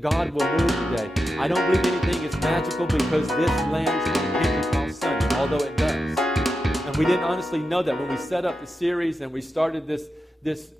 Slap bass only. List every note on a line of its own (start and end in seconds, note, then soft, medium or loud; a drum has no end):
0.12 0.28 D#2 loud
0.59 0.67 C#2 medium
0.69 0.94 A#1 medium
1.17 1.25 D#2 medium
1.27 1.51 D#2 medium
1.75 1.83 D#2 medium
1.85 muted slap bass stroke soft
2.03 2.12 D#2 medium
2.33 2.41 G1 medium
2.42 2.58 G#1 loud
2.90 2.98 A#1 medium
3.00 3.25 B1 medium
3.48 3.56 C#2 medium
3.58 3.82 C#2 loud
4.06 4.14 D#2 medium
4.16 4.32 F#2 medium
4.44 4.60 D2 medium
4.73 4.89 D#2 loud
5.21 5.29 C#2 medium
5.31 5.55 A#1 medium
5.78 5.87 D#2 medium
5.89 6.13 D#2 loud
6.36 6.45 D#2 medium
6.65 6.73 D#2 medium
6.94 7.02 G1 medium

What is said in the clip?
God will move today. I don't believe anything is magical because this lands on Pentecost Sunday, although it does. And we didn't honestly know that when we set up the series and we started this this,